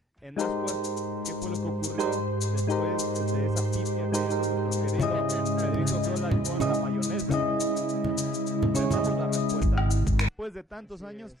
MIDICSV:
0, 0, Header, 1, 5, 480
1, 0, Start_track
1, 0, Key_signature, -4, "major"
1, 0, Tempo, 576923
1, 324, Time_signature, 4, 2, 24, 8
1, 8558, End_track
2, 0, Start_track
2, 0, Title_t, "Synth keys"
2, 0, Program_c, 0, 88
2, 304, Note_on_c, 0, 56, 75
2, 313, Note_on_c, 0, 63, 60
2, 323, Note_on_c, 0, 67, 63
2, 333, Note_on_c, 0, 70, 60
2, 343, Note_on_c, 0, 72, 78
2, 1616, Note_off_c, 0, 56, 0
2, 1621, Note_off_c, 0, 63, 0
2, 1625, Note_off_c, 0, 67, 0
2, 1630, Note_off_c, 0, 70, 0
2, 1635, Note_off_c, 0, 72, 0
2, 1646, Note_on_c, 0, 56, 79
2, 1650, Note_on_c, 0, 63, 72
2, 1655, Note_on_c, 0, 67, 73
2, 1661, Note_on_c, 0, 70, 71
2, 1667, Note_on_c, 0, 72, 90
2, 1753, Note_off_c, 0, 56, 0
2, 1755, Note_off_c, 0, 63, 0
2, 1757, Note_off_c, 0, 67, 0
2, 1760, Note_off_c, 0, 70, 0
2, 1763, Note_off_c, 0, 72, 0
2, 2224, Note_on_c, 0, 56, 70
2, 2233, Note_on_c, 0, 63, 66
2, 2244, Note_on_c, 0, 67, 72
2, 2252, Note_on_c, 0, 70, 63
2, 2263, Note_on_c, 0, 72, 80
2, 3409, Note_off_c, 0, 56, 0
2, 3413, Note_off_c, 0, 63, 0
2, 3419, Note_off_c, 0, 67, 0
2, 3422, Note_off_c, 0, 70, 0
2, 3428, Note_off_c, 0, 72, 0
2, 3431, Note_on_c, 0, 56, 77
2, 3438, Note_on_c, 0, 63, 70
2, 3442, Note_on_c, 0, 67, 72
2, 3447, Note_on_c, 0, 70, 67
2, 3453, Note_on_c, 0, 72, 85
2, 3539, Note_off_c, 0, 56, 0
2, 3543, Note_off_c, 0, 63, 0
2, 3545, Note_off_c, 0, 67, 0
2, 3548, Note_off_c, 0, 70, 0
2, 3550, Note_off_c, 0, 72, 0
2, 3559, Note_on_c, 0, 56, 62
2, 3569, Note_on_c, 0, 63, 58
2, 3580, Note_on_c, 0, 67, 61
2, 3590, Note_on_c, 0, 70, 60
2, 3599, Note_on_c, 0, 72, 66
2, 4129, Note_off_c, 0, 56, 0
2, 4134, Note_off_c, 0, 63, 0
2, 4139, Note_off_c, 0, 67, 0
2, 4144, Note_off_c, 0, 70, 0
2, 4145, Note_on_c, 0, 49, 73
2, 4149, Note_off_c, 0, 72, 0
2, 4156, Note_on_c, 0, 61, 70
2, 4166, Note_on_c, 0, 64, 73
2, 4176, Note_on_c, 0, 68, 71
2, 4185, Note_on_c, 0, 75, 85
2, 5457, Note_off_c, 0, 49, 0
2, 5462, Note_off_c, 0, 61, 0
2, 5467, Note_off_c, 0, 64, 0
2, 5472, Note_off_c, 0, 68, 0
2, 5476, Note_off_c, 0, 75, 0
2, 5487, Note_on_c, 0, 49, 90
2, 5490, Note_on_c, 0, 61, 74
2, 5498, Note_on_c, 0, 64, 77
2, 5500, Note_on_c, 0, 68, 76
2, 5506, Note_on_c, 0, 75, 95
2, 5593, Note_off_c, 0, 49, 0
2, 5595, Note_off_c, 0, 61, 0
2, 5598, Note_off_c, 0, 64, 0
2, 5600, Note_off_c, 0, 68, 0
2, 5603, Note_off_c, 0, 75, 0
2, 6065, Note_on_c, 0, 49, 75
2, 6075, Note_on_c, 0, 61, 67
2, 6084, Note_on_c, 0, 64, 67
2, 6095, Note_on_c, 0, 68, 66
2, 6104, Note_on_c, 0, 75, 84
2, 7249, Note_off_c, 0, 49, 0
2, 7254, Note_off_c, 0, 61, 0
2, 7259, Note_off_c, 0, 64, 0
2, 7264, Note_off_c, 0, 68, 0
2, 7269, Note_off_c, 0, 75, 0
2, 7272, Note_on_c, 0, 49, 73
2, 7278, Note_on_c, 0, 61, 73
2, 7282, Note_on_c, 0, 64, 70
2, 7288, Note_on_c, 0, 68, 70
2, 7292, Note_on_c, 0, 73, 87
2, 7380, Note_off_c, 0, 49, 0
2, 7383, Note_off_c, 0, 61, 0
2, 7385, Note_off_c, 0, 64, 0
2, 7388, Note_off_c, 0, 68, 0
2, 7390, Note_off_c, 0, 73, 0
2, 7396, Note_on_c, 0, 49, 66
2, 7406, Note_on_c, 0, 61, 64
2, 7417, Note_on_c, 0, 64, 65
2, 7425, Note_on_c, 0, 68, 62
2, 7436, Note_on_c, 0, 75, 75
2, 7967, Note_off_c, 0, 49, 0
2, 7972, Note_off_c, 0, 61, 0
2, 7978, Note_off_c, 0, 64, 0
2, 7982, Note_off_c, 0, 68, 0
2, 7987, Note_off_c, 0, 75, 0
2, 8558, End_track
3, 0, Start_track
3, 0, Title_t, "Ambient pad"
3, 0, Program_c, 1, 92
3, 328, Note_on_c, 1, 72, 87
3, 329, Note_on_c, 1, 67, 72
3, 330, Note_on_c, 1, 44, 71
3, 330, Note_on_c, 1, 56, 69
3, 4133, Note_off_c, 1, 67, 0
3, 4133, Note_off_c, 1, 72, 0
3, 4134, Note_off_c, 1, 44, 0
3, 4163, Note_on_c, 1, 49, 77
3, 4165, Note_on_c, 1, 75, 80
3, 4167, Note_on_c, 1, 64, 71
3, 6065, Note_off_c, 1, 75, 0
3, 7970, Note_off_c, 1, 49, 0
3, 7972, Note_off_c, 1, 64, 0
3, 7973, Note_off_c, 1, 56, 0
3, 8004, Note_on_c, 1, 56, 77
3, 8004, Note_on_c, 1, 60, 70
3, 8005, Note_on_c, 1, 67, 84
3, 8558, Note_off_c, 1, 56, 0
3, 8558, Note_off_c, 1, 60, 0
3, 8558, Note_off_c, 1, 67, 0
3, 8558, End_track
4, 0, Start_track
4, 0, Title_t, "Fingered electric bass"
4, 0, Program_c, 2, 33
4, 8003, Note_on_c, 2, 32, 93
4, 8337, Note_off_c, 2, 32, 0
4, 8378, Note_on_c, 2, 32, 80
4, 8558, Note_off_c, 2, 32, 0
4, 8558, End_track
5, 0, Start_track
5, 0, Title_t, "Drums"
5, 328, Note_on_c, 9, 82, 29
5, 411, Note_off_c, 9, 82, 0
5, 565, Note_on_c, 9, 82, 67
5, 649, Note_off_c, 9, 82, 0
5, 701, Note_on_c, 9, 82, 39
5, 785, Note_off_c, 9, 82, 0
5, 807, Note_on_c, 9, 82, 28
5, 890, Note_off_c, 9, 82, 0
5, 1045, Note_on_c, 9, 82, 73
5, 1128, Note_off_c, 9, 82, 0
5, 1180, Note_on_c, 9, 82, 38
5, 1263, Note_off_c, 9, 82, 0
5, 1287, Note_on_c, 9, 82, 27
5, 1371, Note_off_c, 9, 82, 0
5, 1527, Note_on_c, 9, 82, 70
5, 1610, Note_off_c, 9, 82, 0
5, 1663, Note_on_c, 9, 82, 35
5, 1746, Note_off_c, 9, 82, 0
5, 1768, Note_on_c, 9, 82, 29
5, 1852, Note_off_c, 9, 82, 0
5, 2007, Note_on_c, 9, 82, 66
5, 2091, Note_off_c, 9, 82, 0
5, 2143, Note_on_c, 9, 82, 39
5, 2226, Note_off_c, 9, 82, 0
5, 2247, Note_on_c, 9, 82, 30
5, 2331, Note_off_c, 9, 82, 0
5, 2488, Note_on_c, 9, 82, 69
5, 2571, Note_off_c, 9, 82, 0
5, 2624, Note_on_c, 9, 82, 42
5, 2707, Note_off_c, 9, 82, 0
5, 2728, Note_on_c, 9, 82, 29
5, 2811, Note_off_c, 9, 82, 0
5, 2968, Note_on_c, 9, 82, 72
5, 3051, Note_off_c, 9, 82, 0
5, 3103, Note_on_c, 9, 82, 41
5, 3186, Note_off_c, 9, 82, 0
5, 3208, Note_on_c, 9, 82, 32
5, 3291, Note_off_c, 9, 82, 0
5, 3447, Note_on_c, 9, 82, 70
5, 3530, Note_off_c, 9, 82, 0
5, 3583, Note_on_c, 9, 82, 36
5, 3666, Note_off_c, 9, 82, 0
5, 3688, Note_on_c, 9, 82, 31
5, 3771, Note_off_c, 9, 82, 0
5, 3927, Note_on_c, 9, 82, 67
5, 4010, Note_off_c, 9, 82, 0
5, 4063, Note_on_c, 9, 82, 39
5, 4146, Note_off_c, 9, 82, 0
5, 4157, Note_on_c, 9, 63, 76
5, 4168, Note_on_c, 9, 82, 30
5, 4240, Note_off_c, 9, 63, 0
5, 4251, Note_off_c, 9, 82, 0
5, 4406, Note_on_c, 9, 82, 73
5, 4489, Note_off_c, 9, 82, 0
5, 4541, Note_on_c, 9, 82, 39
5, 4624, Note_off_c, 9, 82, 0
5, 4648, Note_on_c, 9, 82, 28
5, 4731, Note_off_c, 9, 82, 0
5, 4778, Note_on_c, 9, 63, 57
5, 4862, Note_off_c, 9, 63, 0
5, 4886, Note_on_c, 9, 82, 78
5, 4969, Note_off_c, 9, 82, 0
5, 5021, Note_on_c, 9, 82, 44
5, 5104, Note_off_c, 9, 82, 0
5, 5127, Note_on_c, 9, 82, 31
5, 5210, Note_off_c, 9, 82, 0
5, 5254, Note_on_c, 9, 64, 90
5, 5337, Note_off_c, 9, 64, 0
5, 5367, Note_on_c, 9, 82, 75
5, 5450, Note_off_c, 9, 82, 0
5, 5493, Note_on_c, 9, 63, 81
5, 5497, Note_on_c, 9, 64, 67
5, 5502, Note_on_c, 9, 82, 38
5, 5576, Note_off_c, 9, 63, 0
5, 5580, Note_off_c, 9, 64, 0
5, 5585, Note_off_c, 9, 82, 0
5, 5608, Note_on_c, 9, 82, 31
5, 5691, Note_off_c, 9, 82, 0
5, 5848, Note_on_c, 9, 82, 74
5, 5931, Note_off_c, 9, 82, 0
5, 5983, Note_on_c, 9, 82, 40
5, 6066, Note_off_c, 9, 82, 0
5, 6083, Note_on_c, 9, 63, 80
5, 6087, Note_on_c, 9, 82, 31
5, 6166, Note_off_c, 9, 63, 0
5, 6171, Note_off_c, 9, 82, 0
5, 6326, Note_on_c, 9, 82, 73
5, 6410, Note_off_c, 9, 82, 0
5, 6462, Note_on_c, 9, 82, 42
5, 6545, Note_off_c, 9, 82, 0
5, 6565, Note_on_c, 9, 82, 30
5, 6648, Note_off_c, 9, 82, 0
5, 6693, Note_on_c, 9, 63, 65
5, 6776, Note_off_c, 9, 63, 0
5, 6804, Note_on_c, 9, 82, 78
5, 6888, Note_off_c, 9, 82, 0
5, 6940, Note_on_c, 9, 82, 44
5, 7023, Note_off_c, 9, 82, 0
5, 7044, Note_on_c, 9, 82, 30
5, 7127, Note_off_c, 9, 82, 0
5, 7176, Note_on_c, 9, 64, 82
5, 7259, Note_off_c, 9, 64, 0
5, 7284, Note_on_c, 9, 82, 78
5, 7367, Note_off_c, 9, 82, 0
5, 7410, Note_on_c, 9, 63, 86
5, 7417, Note_on_c, 9, 64, 73
5, 7417, Note_on_c, 9, 82, 43
5, 7493, Note_off_c, 9, 63, 0
5, 7500, Note_off_c, 9, 82, 0
5, 7501, Note_off_c, 9, 64, 0
5, 7523, Note_on_c, 9, 82, 31
5, 7606, Note_off_c, 9, 82, 0
5, 7762, Note_on_c, 9, 82, 71
5, 7846, Note_off_c, 9, 82, 0
5, 7899, Note_on_c, 9, 82, 43
5, 7982, Note_off_c, 9, 82, 0
5, 8002, Note_on_c, 9, 36, 117
5, 8003, Note_on_c, 9, 82, 32
5, 8085, Note_off_c, 9, 36, 0
5, 8087, Note_off_c, 9, 82, 0
5, 8133, Note_on_c, 9, 77, 60
5, 8216, Note_off_c, 9, 77, 0
5, 8243, Note_on_c, 9, 82, 72
5, 8326, Note_off_c, 9, 82, 0
5, 8377, Note_on_c, 9, 36, 91
5, 8379, Note_on_c, 9, 82, 40
5, 8460, Note_off_c, 9, 36, 0
5, 8462, Note_off_c, 9, 82, 0
5, 8481, Note_on_c, 9, 26, 92
5, 8485, Note_on_c, 9, 82, 30
5, 8558, Note_off_c, 9, 26, 0
5, 8558, Note_off_c, 9, 82, 0
5, 8558, End_track
0, 0, End_of_file